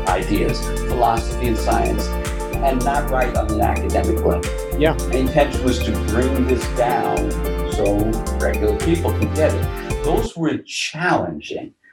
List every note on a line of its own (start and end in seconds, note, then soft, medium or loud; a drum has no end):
0.00 3.32 A#3 medium
0.00 3.32 D5 medium
0.00 3.32 A5 medium
0.08 0.98 F1 medium
0.08 0.21 F4 medium
0.08 0.49 A#4 loud
0.08 kick loud
0.08 clap medium
0.08 open hi-hat medium
0.08 shaker soft
0.22 open hi-hat soft
0.35 0.48 D5 medium
0.35 shaker medium
0.45 1.53 F3 medium
0.45 1.54 A#3 medium
0.45 high conga loud
0.45 claves medium
0.45 shaker soft
0.49 1.55 D4 medium
0.49 0.91 A4 loud
0.49 1.57 A4 medium
0.49 0.61 D5 medium
0.62 open hi-hat medium
0.62 shaker soft
0.76 0.84 A4 loud
0.76 open hi-hat soft
0.90 1.02 F4 medium
0.90 1.95 F4 medium
0.90 kick loud
0.90 high conga medium
0.90 shaker medium
1.04 shaker soft
1.17 2.20 A#1 loud
1.17 1.30 D5 medium
1.17 kick loud
1.17 open hi-hat medium
1.17 claves medium
1.17 shaker soft
1.31 1.43 D5 medium
1.31 open hi-hat soft
1.31 high conga medium
1.44 low conga medium
1.44 shaker medium
1.56 1.95 F3 medium
1.56 1.95 A#3 medium
1.56 1.96 D4 medium
1.56 1.66 A4 medium
1.56 1.97 A4 medium
1.56 open hi-hat soft
1.56 shaker soft
1.72 1.84 F4 medium
1.72 open hi-hat medium
1.72 shaker soft
1.85 open hi-hat soft
1.85 claves medium
1.97 2.50 F3 loud
1.97 2.50 A#3 medium
1.97 2.51 D4 medium
1.97 2.52 A4 loud
1.97 2.11 D5 medium
1.97 shaker medium
2.13 2.25 D5 medium
2.13 shaker soft
2.26 kick loud
2.26 clap medium
2.26 open hi-hat medium
2.26 shaker soft
2.40 2.47 A4 loud
2.40 open hi-hat soft
2.51 2.88 F1 loud
2.51 2.63 F3 medium
2.51 2.64 A#3 medium
2.51 2.64 D4 medium
2.51 2.66 F4 medium
2.51 2.65 G4 loud
2.51 kick medium
2.51 claves medium
2.51 shaker medium
2.66 2.91 F3 medium
2.66 2.91 A#3 medium
2.66 2.92 D4 medium
2.66 2.92 A#4 medium
2.66 shaker soft
2.81 2.93 D5 medium
2.81 open hi-hat medium
2.81 shaker soft
2.93 3.29 F1 medium
2.93 3.33 F3 medium
2.93 3.34 A#3 medium
2.93 3.34 D4 medium
2.93 3.35 A4 medium
2.93 3.07 D5 medium
2.93 open hi-hat soft
3.08 shaker medium
3.22 3.29 A4 loud
3.22 claves medium
3.22 shaker soft
3.35 4.38 D2 loud
3.35 7.68 D3 medium
3.35 7.68 C4 medium
3.35 7.68 F4 medium
3.35 3.48 D5 medium
3.35 kick loud
3.35 open hi-hat medium
3.35 shaker soft
3.49 3.61 D5 medium
3.49 open hi-hat soft
3.49 high conga medium
3.62 low conga medium
3.62 shaker medium
3.75 4.13 F3 medium
3.75 4.14 C4 medium
3.75 4.14 D4 medium
3.75 3.84 A4 loud
3.75 4.15 A4 medium
3.75 open hi-hat soft
3.75 claves medium
3.75 shaker soft
3.90 4.02 F4 medium
3.90 4.45 A4 medium
3.90 open hi-hat medium
3.90 shaker soft
4.04 open hi-hat soft
4.16 4.39 F3 medium
4.16 4.40 C4 medium
4.16 4.40 D4 medium
4.16 4.41 A4 medium
4.16 4.30 D5 medium
4.16 shaker medium
4.31 4.43 D5 medium
4.31 shaker soft
4.44 5.27 C5 medium
4.44 kick loud
4.44 clap medium
4.44 open hi-hat medium
4.44 claves medium
4.44 shaker soft
4.58 4.66 A4 medium
4.58 open hi-hat soft
4.71 5.47 A1 medium
4.71 4.84 F4 medium
4.71 shaker medium
4.82 5.89 F3 medium
4.82 5.91 C4 medium
4.82 shaker soft
4.86 5.92 D4 medium
4.86 5.93 A4 medium
4.86 high conga loud
4.99 5.12 D5 medium
4.99 open hi-hat medium
4.99 shaker soft
5.13 5.25 D5 medium
5.13 open hi-hat soft
5.13 claves medium
5.26 5.54 D5 loud
5.26 kick loud
5.26 high conga medium
5.26 shaker medium
5.40 5.47 A4 loud
5.40 shaker soft
5.53 6.57 D2 medium
5.53 5.66 F4 medium
5.53 6.59 C5 loud
5.53 kick loud
5.53 open hi-hat medium
5.53 shaker soft
5.67 open hi-hat soft
5.67 high conga medium
5.81 5.93 D5 medium
5.81 low conga medium
5.81 claves medium
5.81 shaker medium
5.93 6.31 F3 medium
5.93 6.32 C4 medium
5.93 6.32 D4 medium
5.93 6.33 A4 medium
5.93 6.07 D5 medium
5.93 open hi-hat soft
5.93 shaker soft
6.08 open hi-hat medium
6.08 shaker soft
6.22 6.29 A4 loud
6.22 open hi-hat soft
6.33 6.86 F3 loud
6.33 6.87 C4 medium
6.33 6.87 D4 medium
6.33 6.48 F4 medium
6.33 6.88 A4 loud
6.33 shaker medium
6.49 claves medium
6.49 shaker soft
6.62 6.75 D5 medium
6.62 kick loud
6.62 clap medium
6.62 open hi-hat medium
6.62 shaker soft
6.76 6.88 D5 medium
6.76 open hi-hat soft
6.88 6.99 F3 medium
6.88 7.00 C4 medium
6.88 7.01 D4 medium
6.88 7.01 G4 loud
6.88 7.45 A4 loud
6.88 shaker medium
7.02 7.27 F3 medium
7.02 7.27 C4 medium
7.02 7.28 D4 medium
7.02 7.11 A4 loud
7.02 7.28 C5 medium
7.02 shaker soft
7.17 7.66 A1 loud
7.17 7.30 F4 medium
7.17 open hi-hat medium
7.17 claves medium
7.17 shaker soft
7.29 7.69 F3 medium
7.29 7.70 C4 medium
7.29 7.70 D4 medium
7.29 7.71 A4 medium
7.29 open hi-hat soft
7.44 7.73 A4 loud
7.44 7.57 D5 medium
7.44 shaker medium
7.58 7.71 D5 medium
7.58 shaker soft
7.72 8.20 F1 loud
7.72 10.27 F3 medium
7.72 10.27 D4 medium
7.72 10.27 G4 medium
7.72 8.54 G4 loud
7.72 10.27 A4 loud
7.72 kick loud
7.72 open hi-hat medium
7.72 shaker soft
7.85 7.93 G4 loud
7.85 open hi-hat soft
7.85 high conga medium
7.85 claves medium
7.99 8.11 F4 medium
7.99 low conga medium
7.99 shaker medium
8.11 8.50 F3 medium
8.11 8.50 A3 medium
8.11 8.51 D4 medium
8.11 8.51 G4 medium
8.11 open hi-hat soft
8.11 shaker soft
8.26 8.75 C2 medium
8.26 8.39 C5 medium
8.26 open hi-hat medium
8.26 shaker soft
8.40 8.52 C5 medium
8.40 open hi-hat soft
8.52 8.76 F3 medium
8.52 8.76 A3 medium
8.52 8.77 D4 medium
8.52 8.77 G4 medium
8.52 8.82 A4 loud
8.52 claves medium
8.52 shaker medium
8.68 8.75 G4 loud
8.68 shaker soft
8.81 9.70 F2 medium
8.81 8.93 F4 medium
8.81 9.32 G4 medium
8.81 kick loud
8.81 clap medium
8.81 open hi-hat medium
8.81 shaker soft
8.95 open hi-hat soft
9.08 9.21 C5 medium
9.08 shaker medium
9.18 10.26 F3 medium
9.18 10.27 A3 medium
9.18 9.34 C5 medium
9.18 claves medium
9.18 shaker soft
9.23 10.27 D4 medium
9.23 10.27 G4 medium
9.23 high conga medium
9.36 open hi-hat medium
9.36 shaker soft
9.50 9.57 G4 loud
9.50 open hi-hat soft
9.63 9.75 F4 medium
9.63 9.91 F4 medium
9.63 kick medium
9.63 high conga medium
9.63 shaker medium
9.77 shaker soft
9.90 10.27 F1 loud
9.90 10.27 A4 loud
9.90 10.03 C5 medium
9.90 kick loud
9.90 open hi-hat medium
9.90 claves medium
9.90 shaker soft
10.04 10.16 C5 medium
10.04 open hi-hat soft
10.04 high conga medium
10.18 low conga medium
10.18 shaker medium